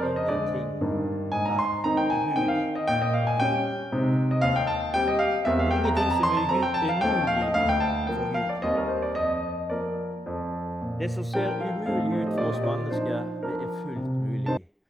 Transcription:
0.00 0.28 F2 medium
0.00 0.16 C5 medium
0.16 0.29 D#5 medium
0.29 0.67 D3 soft
0.29 0.67 G#3 medium
0.29 0.67 G#4 soft
0.29 1.07 D5 medium
0.81 1.31 G2 medium
0.81 1.29 D#3 medium
0.81 1.29 A#3 medium
0.81 1.30 D#4 medium
1.32 1.83 G#2 medium
1.32 1.45 G#5 loud
1.45 1.59 A#5 medium
1.59 1.82 C6 loud
1.84 2.23 D#3 medium
1.84 2.23 C4 medium
1.84 2.23 D#4 medium
1.84 1.98 A#5 loud
1.97 2.11 G5 medium
2.10 2.36 G#5 loud
2.36 2.74 D#3 medium
2.36 2.74 C4 medium
2.36 2.75 D#4 medium
2.36 2.49 G5 loud
2.48 2.75 F5 medium
2.75 2.89 D#5 medium
2.88 3.38 A#2 medium
2.88 3.01 G5 loud
3.02 3.14 D#5 medium
3.14 3.27 F5 medium
3.27 3.40 G#5 medium
3.40 3.78 G3 medium
3.40 3.78 C#4 medium
3.40 4.30 G5 loud
3.92 4.42 C3 medium
3.92 4.40 G#3 medium
3.92 4.40 C4 medium
3.92 4.40 D#4 medium
4.31 4.44 D#5 medium
4.41 4.93 D#2 medium
4.41 4.55 F5 loud
4.56 4.69 G5 loud
4.67 4.91 A5 loud
4.94 5.32 G3 medium
4.94 5.32 C4 medium
4.94 5.32 G4 medium
4.94 5.07 G5 loud
5.08 5.20 D#5 medium
5.19 5.43 F5 loud
5.45 5.96 E2 medium
5.45 5.94 G3 medium
5.45 5.94 C4 medium
5.45 5.95 A#4 medium
5.45 5.59 E5 loud
5.59 5.72 F5 medium
5.71 5.84 G5 loud
5.85 5.98 A#5 medium
5.97 6.48 F2 medium
5.97 6.10 A5 loud
6.11 6.24 A#5 loud
6.23 6.37 C6 loud
6.37 6.50 A5 loud
6.49 6.88 F3 medium
6.49 6.88 C4 medium
6.49 6.88 A4 medium
6.49 6.63 A#5 loud
6.63 6.76 G5 loud
6.74 6.88 A5 loud
6.89 7.02 F5 medium
7.01 7.53 D#2 medium
7.01 7.51 F3 medium
7.01 7.51 C4 medium
7.01 7.52 A4 medium
7.01 7.25 G5 loud
7.27 7.41 F5 loud
7.42 7.55 D#5 medium
7.54 8.06 D2 medium
7.54 7.68 F5 loud
7.69 7.82 G5 loud
7.80 8.07 A5 medium
8.07 8.47 F3 medium
8.07 8.47 A#3 medium
8.07 8.47 A#4 medium
8.07 8.32 G5 medium
8.34 8.48 F5 medium
8.49 8.62 D5 medium
8.62 9.15 D#2 medium
8.62 9.13 G3 soft
8.62 9.13 C4 medium
8.62 8.75 A#4 soft
8.62 8.75 D#5 medium
8.77 8.89 A#4 medium
8.88 9.02 C5 medium
9.02 9.16 D5 medium
9.15 9.69 F2 medium
9.15 9.48 D#5 loud
9.70 10.11 F3 soft
9.70 10.11 A#3 soft
9.70 10.11 A#4 medium
9.70 10.53 D5 medium
10.26 10.80 F2 medium
10.26 10.77 F3 soft
10.26 10.78 C4 soft
10.26 10.78 A4 soft
10.82 11.33 A#2 medium
11.34 11.73 F3 soft
11.34 11.73 D4 soft
11.34 11.73 F4 soft
11.34 11.59 A#4 medium
11.34 11.60 G5 medium
11.61 11.85 A4 medium
11.61 11.84 F5 medium
11.86 12.38 A2 medium
11.86 12.35 F3 soft
11.86 12.36 C4 soft
11.86 12.12 D#4 soft
11.86 12.11 A4 medium
11.86 12.10 F5 medium
12.12 12.25 D#4 medium
12.12 12.25 C5 medium
12.26 12.39 G4 soft
12.26 12.39 D#5 medium
12.38 12.90 A#2 medium
12.38 12.52 F4 medium
12.38 12.52 D5 medium
12.53 12.65 G4 medium
12.53 12.66 D#5 medium
12.64 12.89 F4 medium
12.64 12.88 D5 medium
12.90 13.29 F3 soft
12.90 13.29 D4 soft
12.90 13.40 D#4 soft
12.90 13.22 C5 medium
13.43 13.82 F3 soft
13.43 13.93 D4 medium
13.43 13.92 A#4 medium
13.96 14.47 C3 medium
14.46 14.57 D#3 medium
14.46 14.57 C4 soft
14.46 14.57 D#4 medium
14.46 14.57 C5 medium
14.46 14.57 A5 medium

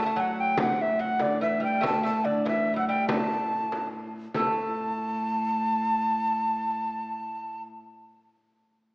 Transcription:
0.00 4.34 A2 medium
0.00 0.05 A3 medium
0.00 0.22 A5 medium
0.06 0.16 A3 medium
0.16 0.57 F#3 medium
0.16 0.42 F#5 medium
0.40 0.59 G5 medium
0.57 0.98 F#3 medium
0.57 0.83 F#5 medium
0.57 frame drum medium
0.78 1.02 E5 medium
0.78 frame drum soft
0.99 1.21 F#3 medium
0.99 1.23 F#5 medium
1.19 1.40 D3 medium
1.19 1.41 D5 medium
1.19 frame drum medium
1.41 1.63 E3 medium
1.41 1.61 E5 medium
1.60 1.81 G3 medium
1.64 1.83 G5 medium
1.81 2.02 A3 medium
1.81 frame drum medium
1.86 2.04 A5 medium
2.03 2.25 A3 medium
2.03 2.26 A5 medium
2.03 frame drum soft
2.25 2.45 D3 medium
2.25 2.46 D5 medium
2.45 2.76 E3 medium
2.45 2.76 E5 medium
2.45 frame drum medium
2.74 2.88 F#3 medium
2.74 2.77 G3 medium
2.78 2.88 F#5 medium
2.88 3.10 G3 medium
2.88 3.08 G5 medium
3.08 3.89 A3 medium
3.08 3.88 A5 medium
3.08 frame drum medium
3.51 frame drum soft
3.72 frame drum medium
3.93 frame drum soft
4.34 7.66 A2 medium
4.34 8.32 A3 medium
4.34 7.62 A5 medium
4.34 frame drum medium

